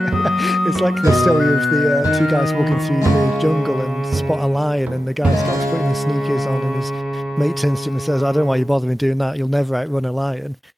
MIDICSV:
0, 0, Header, 1, 5, 480
1, 0, Start_track
1, 0, Tempo, 643777
1, 801, Time_signature, 6, 3, 24, 8
1, 1774, Tempo, 692841
1, 2734, Tempo, 743494
1, 3694, Tempo, 771208
1, 6577, End_track
2, 0, Start_track
2, 0, Title_t, "Flute"
2, 0, Program_c, 0, 73
2, 0, Note_on_c, 0, 90, 119
2, 89, Note_off_c, 0, 90, 0
2, 98, Note_on_c, 0, 87, 122
2, 561, Note_on_c, 0, 85, 102
2, 572, Note_off_c, 0, 87, 0
2, 681, Note_off_c, 0, 85, 0
2, 702, Note_on_c, 0, 89, 113
2, 805, Note_on_c, 0, 87, 127
2, 816, Note_off_c, 0, 89, 0
2, 1041, Note_on_c, 0, 90, 125
2, 1052, Note_off_c, 0, 87, 0
2, 1513, Note_off_c, 0, 90, 0
2, 1517, Note_on_c, 0, 90, 118
2, 1637, Note_off_c, 0, 90, 0
2, 1642, Note_on_c, 0, 89, 110
2, 1764, Note_on_c, 0, 87, 112
2, 1775, Note_off_c, 0, 89, 0
2, 1881, Note_off_c, 0, 87, 0
2, 1886, Note_on_c, 0, 83, 96
2, 2003, Note_on_c, 0, 85, 105
2, 2014, Note_off_c, 0, 83, 0
2, 2118, Note_off_c, 0, 85, 0
2, 2122, Note_on_c, 0, 83, 85
2, 2230, Note_off_c, 0, 83, 0
2, 2235, Note_on_c, 0, 85, 97
2, 2948, Note_off_c, 0, 85, 0
2, 3692, Note_on_c, 0, 85, 88
2, 5669, Note_off_c, 0, 85, 0
2, 6577, End_track
3, 0, Start_track
3, 0, Title_t, "Harpsichord"
3, 0, Program_c, 1, 6
3, 0, Note_on_c, 1, 54, 67
3, 0, Note_on_c, 1, 58, 56
3, 0, Note_on_c, 1, 66, 57
3, 0, Note_on_c, 1, 73, 56
3, 758, Note_off_c, 1, 58, 0
3, 763, Note_off_c, 1, 66, 0
3, 767, Note_off_c, 1, 73, 0
3, 773, Note_off_c, 1, 54, 0
3, 774, Note_on_c, 1, 59, 66
3, 783, Note_on_c, 1, 66, 67
3, 792, Note_on_c, 1, 75, 64
3, 805, Note_on_c, 1, 47, 75
3, 1499, Note_off_c, 1, 47, 0
3, 1523, Note_on_c, 1, 51, 76
3, 2206, Note_off_c, 1, 59, 0
3, 2210, Note_off_c, 1, 66, 0
3, 2214, Note_off_c, 1, 75, 0
3, 2216, Note_on_c, 1, 56, 56
3, 2217, Note_off_c, 1, 51, 0
3, 2224, Note_on_c, 1, 65, 55
3, 2233, Note_on_c, 1, 73, 54
3, 2239, Note_on_c, 1, 49, 61
3, 3509, Note_off_c, 1, 49, 0
3, 3654, Note_off_c, 1, 56, 0
3, 3658, Note_off_c, 1, 65, 0
3, 3662, Note_off_c, 1, 73, 0
3, 3695, Note_on_c, 1, 49, 64
3, 3738, Note_on_c, 1, 56, 61
3, 3783, Note_on_c, 1, 61, 60
3, 3827, Note_on_c, 1, 65, 62
3, 3867, Note_on_c, 1, 73, 61
3, 3911, Note_on_c, 1, 77, 60
3, 5672, Note_off_c, 1, 49, 0
3, 5715, Note_off_c, 1, 56, 0
3, 5760, Note_off_c, 1, 61, 0
3, 5804, Note_off_c, 1, 65, 0
3, 5844, Note_off_c, 1, 73, 0
3, 5888, Note_off_c, 1, 77, 0
3, 6577, End_track
4, 0, Start_track
4, 0, Title_t, "Cello"
4, 0, Program_c, 2, 42
4, 0, Note_on_c, 2, 54, 86
4, 774, Note_off_c, 2, 54, 0
4, 797, Note_on_c, 2, 47, 96
4, 1511, Note_off_c, 2, 47, 0
4, 1524, Note_on_c, 2, 51, 88
4, 2239, Note_on_c, 2, 49, 78
4, 2249, Note_off_c, 2, 51, 0
4, 3535, Note_off_c, 2, 49, 0
4, 3692, Note_on_c, 2, 49, 83
4, 5669, Note_off_c, 2, 49, 0
4, 6577, End_track
5, 0, Start_track
5, 0, Title_t, "Frame drum"
5, 92, Note_on_c, 9, 64, 55
5, 167, Note_off_c, 9, 64, 0
5, 561, Note_on_c, 9, 64, 56
5, 636, Note_off_c, 9, 64, 0
5, 798, Note_on_c, 9, 64, 82
5, 873, Note_off_c, 9, 64, 0
5, 1525, Note_on_c, 9, 64, 55
5, 1600, Note_off_c, 9, 64, 0
5, 2009, Note_on_c, 9, 64, 49
5, 2078, Note_off_c, 9, 64, 0
5, 2243, Note_on_c, 9, 64, 82
5, 2312, Note_off_c, 9, 64, 0
5, 2965, Note_on_c, 9, 64, 52
5, 3030, Note_off_c, 9, 64, 0
5, 3445, Note_on_c, 9, 64, 49
5, 3509, Note_off_c, 9, 64, 0
5, 3691, Note_on_c, 9, 64, 86
5, 3754, Note_off_c, 9, 64, 0
5, 6577, End_track
0, 0, End_of_file